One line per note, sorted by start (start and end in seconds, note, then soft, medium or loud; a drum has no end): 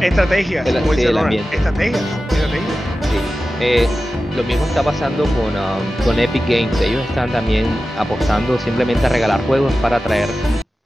0.00 3.01 F4 medium
0.00 3.01 A4 medium
0.00 3.02 B4 medium
0.00 3.01 D5 medium
0.11 0.25 A1 loud
0.11 0.35 D3 medium
0.11 0.35 A3 medium
0.11 0.35 D4 medium
0.11 0.35 F4 loud
0.11 kick loud
0.11 floor tom medium
0.46 1.31 F1 loud
0.66 0.90 D3 medium
0.66 0.90 A3 medium
0.66 0.90 D4 medium
0.66 0.90 F4 loud
0.66 floor tom medium
0.84 kick loud
0.84 snare medium
1.21 floor tom medium
1.38 1.63 D3 medium
1.38 1.63 A3 medium
1.38 1.63 D4 medium
1.38 1.62 F4 medium
1.57 1.85 G1 loud
1.57 kick loud
1.75 floor tom medium
1.75 mid tom medium
1.92 2.07 G2 medium
1.92 2.12 D3 medium
1.92 2.12 A3 medium
1.92 2.11 D4 medium
1.92 2.29 D4 loud
1.92 2.11 F4 medium
1.92 mid tom medium
2.12 muted overdriven electric guitar stroke soft
2.12 mid tom medium
2.29 2.64 A1 medium
2.29 2.82 C4 medium
2.29 muted overdriven electric guitar stroke soft
2.29 kick loud
2.29 snare medium
2.29 floor tom medium
2.50 2.66 D3 medium
2.50 2.66 A3 medium
2.50 2.67 D4 medium
2.50 2.67 F4 loud
2.66 3.00 G1 medium
2.66 2.91 D3 medium
2.66 2.91 A3 medium
2.66 2.92 D4 medium
2.66 2.92 F4 medium
2.66 snare medium
2.82 3.01 B3 medium
2.82 floor tom medium
3.02 3.18 G1 loud
3.02 3.77 G3 medium
3.02 3.22 B3 medium
3.02 3.10 D4 medium
3.02 3.24 D4 medium
3.02 10.62 G4 medium
3.02 10.62 B4 medium
3.02 10.62 D5 medium
3.02 10.62 G5 medium
3.02 kick loud
3.02 floor tom medium
3.02 crash medium
3.06 3.16 E4 medium
3.06 3.21 B4 medium
3.16 3.76 D4 medium
3.21 3.93 D2 medium
3.21 3.78 B3 medium
3.21 3.78 D4 medium
3.21 3.79 B4 medium
3.41 floor tom medium
3.77 4.13 G3 medium
3.77 3.96 B3 loud
3.77 3.97 D4 medium
3.77 4.47 F4 medium
3.77 3.95 B4 loud
3.77 kick loud
3.77 snare medium
3.95 4.14 B3 medium
3.95 4.13 D4 medium
3.95 4.14 B4 medium
4.13 4.56 G1 medium
4.13 muted overdriven electric guitar stroke soft
4.13 floor tom medium
4.32 4.71 B3 medium
4.32 4.72 D4 medium
4.32 4.69 B4 medium
4.51 5.95 E4 medium
4.51 kick loud
4.68 4.97 G1 medium
4.68 4.90 B3 medium
4.68 4.90 B4 medium
4.68 floor tom medium
4.72 4.89 D4 medium
4.89 5.24 G3 medium
4.89 5.26 B3 medium
4.89 5.25 D4 medium
4.89 5.27 B4 medium
5.05 5.34 B1 loud
5.25 5.62 G3 medium
5.25 5.44 B3 medium
5.25 5.45 D4 medium
5.25 5.43 B4 medium
5.25 kick loud
5.25 snare medium
5.25 floor tom medium
5.42 5.71 G1 medium
5.42 5.64 B3 medium
5.42 5.63 D4 medium
5.42 5.64 B4 medium
5.62 5.98 G3 medium
5.62 5.81 B3 medium
5.62 5.82 D4 medium
5.62 5.80 B4 medium
5.80 6.00 B3 medium
5.80 5.99 D4 medium
5.80 6.01 B4 medium
5.80 mid tom medium
5.98 6.13 D2 medium
5.98 6.72 G3 medium
5.98 6.18 B3 medium
5.98 6.20 D4 medium
5.98 6.74 D4 medium
5.98 6.17 B4 loud
5.98 kick medium
5.98 floor tom medium
6.15 6.87 E1 medium
6.15 6.74 B3 medium
6.15 6.75 B4 medium
6.20 6.74 D4 medium
6.36 floor tom medium
6.72 7.10 G3 medium
6.72 6.92 B3 loud
6.72 8.18 B3 medium
6.72 6.93 D4 loud
6.72 6.91 B4 loud
6.72 kick loud
6.72 snare medium
6.91 7.11 B3 medium
6.91 7.11 D4 medium
6.91 7.11 B4 medium
7.09 7.38 G1 medium
7.09 muted overdriven electric guitar stroke soft
7.09 floor tom medium
7.28 7.65 B3 medium
7.28 7.66 D4 soft
7.28 7.63 B4 medium
7.47 kick loud
7.64 7.80 E1 medium
7.64 7.84 B3 medium
7.64 7.84 D4 medium
7.64 7.85 B4 medium
7.64 floor tom medium
7.83 8.20 G3 medium
7.83 8.22 B3 medium
7.83 8.21 D4 medium
7.83 8.22 B4 medium
8.02 8.45 E1 medium
8.20 8.57 G3 medium
8.20 8.39 B3 medium
8.20 8.97 D4 medium
8.20 8.41 D4 medium
8.20 8.38 B4 loud
8.20 kick loud
8.20 snare medium
8.20 floor tom medium
8.39 8.58 B3 medium
8.39 8.58 D4 medium
8.39 8.59 B4 medium
8.57 8.86 G1 medium
8.57 8.93 G3 medium
8.57 8.76 B3 medium
8.57 8.77 D4 medium
8.57 8.75 B4 medium
8.75 8.95 B3 medium
8.75 8.94 D4 medium
8.75 8.96 B4 medium
8.75 mid tom medium
8.93 9.09 G1 loud
8.93 9.67 G3 medium
8.93 9.14 B3 loud
8.93 9.15 D4 medium
8.93 10.03 E4 loud
8.93 9.13 B4 loud
8.93 kick loud
8.93 floor tom medium
9.13 9.85 D2 medium
9.13 9.69 B3 medium
9.13 9.69 D4 medium
9.13 9.70 B4 medium
9.32 floor tom medium
9.68 10.05 G3 loud
9.68 9.88 B3 loud
9.68 9.89 D4 loud
9.68 9.86 B4 loud
9.68 kick loud
9.68 snare medium
9.87 10.06 B3 medium
9.87 10.06 D4 medium
9.87 10.06 B4 medium
10.06 10.48 G1 medium
10.06 10.41 F4 medium
10.06 muted overdriven electric guitar stroke soft
10.06 floor tom medium
10.24 10.61 B3 medium
10.24 10.62 D4 medium
10.24 10.60 B4 medium
10.43 10.62 E4 medium
10.43 kick loud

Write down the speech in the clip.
Estrategias, como dice el ambiente. Estrategias, estrategias. Sí. Eh, lo mismo está pasando con, um, con Epic Games. Ellos están también apostando simplemente a regalar juegos para atraer